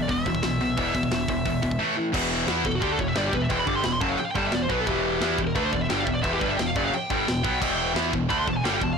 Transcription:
0.02 lead electric guitar D5
0.08 picked electric bass E1, distorted electric guitar E2 B2, lead electric guitar E5, kick, open hi-hat
0.26 picked electric bass E1, distorted electric guitar E2 B2, kick, open hi-hat
0.35 kick
0.42 picked electric bass B1, distorted electric guitar E2 B2, snare, open hi-hat
0.61 distorted electric guitar E2 B2, open hi-hat
0.77 picked electric bass E1, distorted electric guitar E2 B2 E3, kick, open hi-hat
0.94 picked electric bass E1, distorted electric guitar E2 B2, kick, open hi-hat
1.03 kick
1.11 picked electric bass E1, distorted electric guitar E2 B2, snare, open hi-hat
1.28 picked electric bass E1, distorted electric guitar E2 B2, kick, open hi-hat
1.45 picked electric bass E1, distorted electric guitar E2 B2, kick, open hi-hat
1.62 picked electric bass E1, distorted electric guitar E2 B2, kick, open hi-hat
1.71 kick
1.79 distorted electric guitar A2 E3 A3
1.97 distorted electric guitar A2 E3
2.12 picked electric bass E1, distorted electric guitar E2 B2 E3, kick, crash, china
2.47 picked electric bass E2, distorted electric guitar E3 B3 E4, snare, china
2.65 picked electric bass E1, distorted electric guitar E2 B2, lead electric guitar A4, kick
2.75 lead electric guitar F#4
2.81 picked electric bass D2, distorted electric guitar D3 A3 D4, lead electric guitar G4, kick, china
2.92 lead electric guitar A4
2.98 picked electric bass E1, distorted electric guitar E2 B2, lead electric guitar C#5, kick
3.08 lead electric guitar E5
3.15 picked electric bass G1, distorted electric guitar G2 D3 G3, lead electric guitar D5, snare, china
3.26 lead electric guitar G4
3.33 picked electric bass E1, distorted electric guitar E2 B2, lead electric guitar B4, kick
3.42 lead electric guitar E5
3.49 picked electric bass E1, distorted electric guitar E2 B2 E3, lead electric guitar G5, kick, china
3.59 lead electric guitar B5
3.66 picked electric bass G1, distorted electric guitar G2 D3 G3, lead electric guitar D6, kick
3.76 lead electric guitar C6
3.83 picked electric bass E1, distorted electric guitar E2 B2, lead electric guitar B5, snare, china
3.92 lead electric guitar C6
4.01 picked electric bass F#1, distorted electric guitar F#2 C#3 F#3, lead electric guitar A5, kick
4.09 lead electric guitar F5
4.18 lead electric guitar G5, muted distorted electric guitar stroke, china
4.26 lead electric guitar F5
4.31 lead electric guitar G5
4.35 picked electric bass G1, distorted electric guitar G2 D3 G3, lead electric guitar A5, kick
4.46 lead electric guitar E5
4.52 picked electric bass E1, distorted electric guitar E2 B2, lead electric guitar D5, snare, china
4.63 lead electric guitar C5
4.69 picked electric bass B1, distorted electric guitar B2 F#3 B3, lead electric guitar B4, kick
4.81 lead electric guitar A4
4.86 picked electric bass E1, distorted electric guitar E2 B2 E3, lead electric guitar G4, kick, china
5.21 picked electric bass E2, distorted electric guitar E3 B3 E4, snare, china
5.38 picked electric bass E1, distorted electric guitar E2 B2, kick
5.47 lead electric guitar A#4
5.55 picked electric bass D2, distorted electric guitar D3 A3 D4, lead electric guitar B4, kick, china
5.65 lead electric guitar C5
5.72 picked electric bass E1, distorted electric guitar E2 B2, lead electric guitar D5, kick
5.82 lead electric guitar E5
5.89 picked electric bass G1, distorted electric guitar G2 D3 G3, lead electric guitar G5, snare, china
5.99 lead electric guitar F5
6.05 picked electric bass E1, distorted electric guitar E2 B2, lead electric guitar E5, kick
6.15 lead electric guitar D5
6.22 picked electric bass E1, distorted electric guitar E2 B2 E3, lead electric guitar E5, kick, china
6.33 lead electric guitar G4
6.39 picked electric bass G1, distorted electric guitar G2 D3 G3, lead electric guitar B4, kick
6.48 lead electric guitar E5
6.57 picked electric bass E1, distorted electric guitar E2 B2, lead electric guitar G5, snare, china
6.67 lead electric guitar F5
6.75 picked electric bass F#1, distorted electric guitar F#2 C#3 F#3, lead electric guitar D5, kick
6.86 lead electric guitar F5
6.93 lead electric guitar G5, muted picked electric bass stroke, muted distorted electric guitar stroke, china
7.10 picked electric bass G1, distorted electric guitar G2 D3 G3, kick
7.28 picked electric bass E1, distorted electric guitar E2 B2, snare, china
7.43 picked electric bass B1, distorted electric guitar B2 F#3 B3, kick
7.61 picked electric bass E1, distorted electric guitar E2 B2 E3, kick, china, crash
7.95 picked electric bass E2, distorted electric guitar E3 B3 E4, snare, china
8.13 picked electric bass E1, distorted electric guitar E2 B2, kick
8.29 picked electric bass D2, distorted electric guitar D3 A3 D4, lead electric guitar B5, kick, china
8.39 lead electric guitar C6
8.47 picked electric bass E1, distorted electric guitar E2 B2, lead electric guitar A5, kick
8.57 lead electric guitar G#5
8.64 picked electric bass G1, distorted electric guitar G2 D3 G3, lead electric guitar G5, snare, china
8.73 lead electric guitar F5 G5
8.81 picked electric bass E1, distorted electric guitar E2 B2, lead electric guitar A5, kick
8.93 lead electric guitar F5

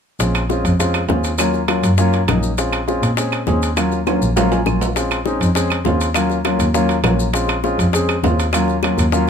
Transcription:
0.20 double bass A#1, grand piano G#3 C4 C#4 F4, high bongo, high timbale, maracas
0.35 high bongo, high timbale, claves, maracas
0.49 grand piano G#3 C4 C#4 F4, high bongo, low timbale, maracas
0.65 double bass F2, high bongo, high timbale, maracas
0.79 grand piano G#3 C4 C#4 F4, high bongo, high timbale, maracas
0.94 high bongo, high timbale, claves, maracas
1.09 double bass D#2, grand piano G#3 C4 C#4 F4, high bongo, low bongo, low timbale, maracas
1.24 high timbale, maracas
1.38 grand piano F#3 A#3 C#4 F4, high bongo, high timbale, claves, maracas
1.54 high bongo, maracas
1.68 grand piano F#3 A#3 C#4 F4, high bongo, high timbale, low timbale, claves, maracas
1.83 double bass F#2, high bongo, high timbale, maracas
1.98 grand piano F#3 A#3 C#4 F4, high bongo, maracas
2.13 high bongo, high timbale, maracas
2.28 double bass A#1, grand piano F#3 A#3 C#4 D#4, high bongo, low bongo, high timbale, low timbale, claves, maracas
2.43 maracas
2.58 grand piano G#3 C4 C#4 F4, high bongo, high timbale, maracas
2.73 high bongo, high timbale, claves, maracas
2.88 grand piano G#3 C4 C#4 F4, high bongo, low timbale, maracas
3.02 double bass A#2, high bongo, high timbale, maracas
3.17 grand piano G#3 C4 C#4 G#4, high bongo, high timbale, maracas
3.32 high bongo, high timbale, claves, maracas
3.47 double bass D#2, grand piano G#3 C4 C#4 G#4, high bongo, low bongo, low timbale, maracas
3.62 high timbale, maracas
3.76 grand piano F#3 A#3 C#4 F4, high bongo, high timbale, claves, maracas
3.92 high bongo, maracas
4.07 grand piano F#3 A#3 C#4 F4, high bongo, high timbale, claves, maracas
4.22 double bass A#1, high bongo, maracas
4.36 grand piano F#3 A#3 C#4 F4, high bongo, low timbale, maracas
4.51 grand piano G#5, high bongo, low timbale, maracas
4.66 double bass A#1, grand piano F#3 A#3 C#4 F4 F5, high bongo, low bongo, claves, maracas
4.81 low timbale, maracas
4.96 grand piano G#3 C4 C#4 F4, high bongo, high timbale, maracas
5.11 high bongo, high timbale, claves, maracas
5.26 grand piano G#3 C4 C#4 D#4, high bongo, low timbale, maracas
5.40 double bass F2, high bongo, high timbale, maracas
5.55 grand piano G#3 C4 C#4 G#4, high bongo, high timbale, maracas
5.70 high bongo, high timbale, claves, maracas
5.85 double bass D#2, grand piano G#3 C4 C#4 F4, high bongo, low bongo, low timbale, maracas
6.01 high timbale, maracas
6.14 grand piano F#3 A#3 C#4 F4, high bongo, high timbale, claves, maracas
6.30 high bongo, maracas
6.45 grand piano F#3 A#3 C#4 F4, high bongo, high timbale, low timbale, claves, maracas
6.59 double bass D#2, high bongo, high timbale, maracas
6.74 grand piano F#3 A#3 C#4 F4, high bongo, maracas
6.89 high bongo, high timbale, maracas
7.04 double bass A#1, grand piano F#3 A#3 C#4 F4, high bongo, low bongo, high timbale, low timbale, claves, maracas
7.19 maracas
7.33 grand piano G#3 C4 C#4 F4, high bongo, high timbale, maracas
7.48 high bongo, high timbale, claves, maracas
7.64 grand piano G#3 C4 C#4 F4, high bongo, low timbale, maracas
7.79 double bass F2, high bongo, high timbale, maracas
7.93 grand piano G#3 C4 C#4 G#4, high bongo, high timbale, maracas
8.09 high bongo, high timbale, claves, maracas
8.24 double bass D#2, grand piano G#3 C4 C#4 F4, high bongo, low bongo, low timbale, maracas
8.39 high timbale, maracas
8.53 grand piano F#3 A#3 C#4 F4, high bongo, high timbale, claves, maracas
8.68 high bongo, maracas
8.83 grand piano F#3 A#3 C#4 F4, high bongo, high timbale, low timbale, claves, maracas
8.98 double bass D#2, high bongo, high timbale, maracas
9.12 grand piano F#3 A#3 C#4 F4, high bongo, maracas

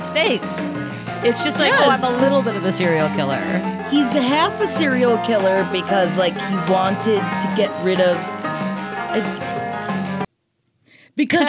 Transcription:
Already playing: fingered electric bass F2, trombone section C#3 F3, upright piano D#3 D#4 D#5
0.10 high bongo, high conga
0.26 upright piano G#3 G#4 C5, high bongo, high conga, high timbale, short guiro
0.42 fingered electric bass F2, upright piano D#3 D#4 D#5, high bongo, high conga, short guiro
0.58 high bongo, high conga, high timbale, long guiro
0.74 fingered electric bass C2, upright piano G#3 G#4 C5, low conga, high timbale
0.90 fingered electric bass A#1, high bongo, low bongo, short guiro
1.06 upright piano F3 F4 F5, high bongo, low conga, low timbale, short guiro
1.22 trombone section F3 A#3, cowbell, high conga, low agogo, long guiro
1.39 trombone section F3 G#3, upright piano F4 F5 F6, high conga
1.55 cowbell, high conga, low timbale, low agogo, short guiro
1.71 fingered electric bass F2, trombone section G3 A#3, upright piano A#3 A#4 A#5, high conga, low conga, low agogo, short guiro
1.87 cowbell, high conga, low conga, low agogo, long guiro
2.03 upright piano G#3 G#4 G#5, trombone section A#3 C#4, high conga
2.19 fingered electric bass C2, upright piano A#3 A#4 A#5, cowbell, high conga, low timbale, low agogo, short guiro
2.35 trombone section G3 C4, cowbell, high conga, low agogo, short guiro
2.51 upright piano E3 E4 E5, cowbell, high conga, long guiro
2.67 high conga
2.83 trombone section G3 A#3, upright piano A#3 A#4 A#5, cowbell, high conga, low timbale, low agogo, short guiro
2.99 fingered electric bass G2, upright piano G3 G4 G5, trombone section G3 A#3, low agogo, short guiro
3.15 cowbell, high conga, long guiro
3.31 upright piano E3 E4 E5, trombone section E3 G3, high conga, low agogo
3.47 fingered electric bass F2, cowbell, high conga, low timbale, low agogo, short guiro
3.63 upright piano A3 A4 A5, cowbell, high conga, short guiro
3.79 trombone section F3 A3, cowbell, high conga, low agogo, long guiro
3.95 trombone section E3 G3, upright piano D4 F5 F6, high conga
4.11 cowbell, high conga, low timbale, low agogo, short guiro
4.27 fingered electric bass F2, trombone section F3 A3, upright piano C4 C5 C6, high conga, low conga, low agogo, short guiro
4.43 cowbell, high conga, low conga, low agogo, long guiro
4.59 upright piano A3 A4 A5, trombone section A3 C4, high conga
4.75 fingered electric bass A#1, upright piano C4 C5 C6, cowbell, high conga, low timbale, low agogo, short guiro
4.91 trombone section F3 A#3, cowbell, high conga, low agogo, short guiro
5.07 upright piano F3 F4 F5, cowbell, high conga, long guiro
5.24 high conga
5.39 trombone section F3 A#3, upright piano A#3 A#4 A#5, cowbell, high conga, low timbale, low agogo, short guiro
5.55 fingered electric bass F2, upright piano G#3 G#4 G#5, trombone section G#3 C4, low agogo, short guiro
5.71 cowbell, high conga, long guiro
5.88 upright piano F3 F4 F5, trombone section A#3 D4, high conga, low agogo
6.03 fingered electric bass D#2, cowbell, high conga, low timbale, low agogo, short guiro
6.20 upright piano G3 G4 G5, cowbell, short guiro
6.36 trombone section G3 C4, cowbell, high conga, low agogo, long guiro
6.51 trombone section G3 A#3, upright piano D#4 D#5 D#6, high conga
6.67 cowbell, high conga, low timbale, low agogo, short guiro
6.84 fingered electric bass A#1, trombone section G#3 C4, upright piano A#3 A#4 A#5, high conga, low conga, low agogo, short guiro
6.99 cowbell, high conga, low agogo, long guiro
7.15 upright piano G3 G4 G5, trombone section C4 D#4, high conga
7.32 fingered electric bass G#1, upright piano A#3 A#4 A#5, cowbell, high conga, low timbale, low agogo, short guiro
7.48 trombone section A#3 D4, cowbell, high conga, low agogo, short guiro
7.60 trombone section C#4, cowbell
7.65 upright piano D#3 D#4 D#5, trombone section G#3 C4, long guiro
7.80 high conga
7.96 upright piano G#3 G#4 G#5, cowbell, high conga, low timbale, low agogo, short guiro
8.12 fingered electric bass G#2, upright piano F#3 F#4 F#5, trombone section G#3 C4, low agogo, short guiro
8.28 cowbell, high conga, long guiro
8.44 fingered electric bass D#2, upright piano D#3 D#4 D#5, trombone section C4 D#4, high conga, low agogo
8.60 fingered electric bass C#2, cowbell, high conga, low timbale, low agogo, short guiro
8.76 upright piano G#3 G#4 G#5, trombone section G#3 C4, cowbell, short guiro
8.92 trombone section F3 A#3, cowbell, high conga, low agogo, long guiro
9.08 trombone section F3 G#3, upright piano F4 F5 F6, high conga
9.24 cowbell, high conga, low timbale, low agogo, short guiro
9.40 fingered electric bass G#1, trombone section G3 A#3, upright piano C4 C5 C6, high conga, low conga, low agogo, short guiro
9.56 cowbell, high conga, low conga, low agogo, long guiro
9.72 trombone section F3 G#3, upright piano G#3 G#4 G#5, high conga
9.88 fingered electric bass G1, upright piano C4 C5 C6, cowbell, high conga, low timbale, low agogo, short guiro
10.05 trombone section C#3 G3, cowbell, high conga, low agogo, short guiro
10.20 upright piano G3 G4 G5, cowbell, high conga, long guiro

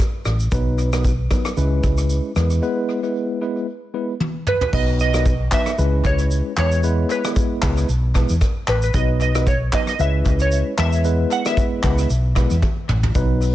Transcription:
0.25 fingered electric bass A1, cross-stick, shaker
0.40 shaker
0.52 fingered electric bass B1, tine electric piano F#3 B3 D#4 B4, kick, shaker
0.78 shaker
0.93 tine electric piano F#3 B3 D#4 B4, cross-stick, shaker
1.04 kick, shaker
1.31 tine electric piano F#3 B3 D#4 B4, kick, cross-stick, shaker
1.45 cross-stick, shaker
1.57 fingered electric bass C#2, tine electric piano G#3 C#4 E4 B4, shaker
1.83 fingered electric bass C#2, kick, shaker
1.98 shaker
2.10 shaker
2.36 fingered electric bass E2, tine electric piano G#3 B3 E4 B4, cross-stick, shaker
2.50 shaker
2.62 tine electric piano G#3 B3 E4 B4
3.03 tine electric piano G#3 B3 E4 B4
3.41 tine electric piano G#3 B3 E4 B4
3.94 tine electric piano G#3 B3 E4 B4
4.20 high tom
4.47 synth pluck B4, mid tom
4.61 synth pluck B4, floor tom
4.73 fingered electric bass B1, tine electric piano F#3 B3 D#4 B4, synth pluck D#5, kick, crash
5.00 synth pluck D#5, shaker
5.14 tine electric piano F#3 B3 D#4 B4, cross-stick, shaker
5.26 kick, shaker
5.52 tine electric piano F#3 B3 D#4 B4, synth pluck E5, kick, cross-stick, clap, shaker
5.66 cross-stick, shaker
5.78 fingered electric bass C#2, tine electric piano G#3 C#4 E4 B4, shaker
6.05 fingered electric bass C#2, synth pluck C#5, kick, shaker
6.19 shaker
6.31 shaker
6.57 fingered electric bass E2, tine electric piano G#3 B3 E4 B4, synth pluck C#5, cross-stick, clap, shaker
6.72 shaker
6.83 tine electric piano G#3 B3 E4 B4, shaker
7.10 synth pluck B4, shaker
7.24 tine electric piano G#3 B3 E4 B4, cross-stick, shaker
7.36 kick, shaker
7.62 fingered electric bass C#2, tine electric piano G#3 B3 E4 B4, kick, cross-stick, clap, shaker
7.77 shaker
7.89 fingered electric bass B1, shaker
8.15 tine electric piano G#3 B3 E4 B4, kick, cross-stick, shaker
8.29 fingered electric bass E2, shaker
8.41 kick, cross-stick, shaker
8.67 fingered electric bass A1, synth pluck B4, cross-stick, clap, shaker
8.82 synth pluck B4, shaker
8.94 fingered electric bass B1, tine electric piano F#3 B3 D#4 B4, synth pluck D#5, kick, shaker
9.21 synth pluck D#5, shaker
9.35 tine electric piano F#3 B3 D#4 B4, cross-stick, shaker
9.47 synth pluck C#5, kick, shaker
9.73 tine electric piano F#3 B3 D#4 B4, synth pluck D#5, kick, cross-stick, clap, shaker
9.87 synth pluck D#5, cross-stick, shaker
9.99 fingered electric bass C#2, tine electric piano G#3 C#4 E4 B4, synth pluck E5, shaker
10.25 fingered electric bass C#2, kick, shaker
10.40 synth pluck C#5, shaker
10.52 shaker
10.78 fingered electric bass E2, tine electric piano G#3 B3 E4 B4, synth pluck E5, cross-stick, clap, shaker
10.93 shaker
11.04 tine electric piano G#3 B3 E4 B4, shaker
11.31 synth pluck F#5, shaker
11.45 tine electric piano G#3 B3 E4 B4, synth pluck E5, cross-stick, shaker
11.57 kick, shaker
11.83 fingered electric bass C#2, tine electric piano G#3 B3 E4 B4, kick, cross-stick, clap, shaker
11.98 shaker
12.10 fingered electric bass B1, shaker
12.36 tine electric piano G#3 B3 E4 B4, kick, cross-stick, shaker
12.50 fingered electric bass E2, shaker
12.62 kick, high tom
12.89 fingered electric bass A1, mid tom
13.03 floor tom
13.15 fingered electric bass B1, tine electric piano F#3 B3 D#4 B4, kick, shaker
13.42 open hi-hat, shaker

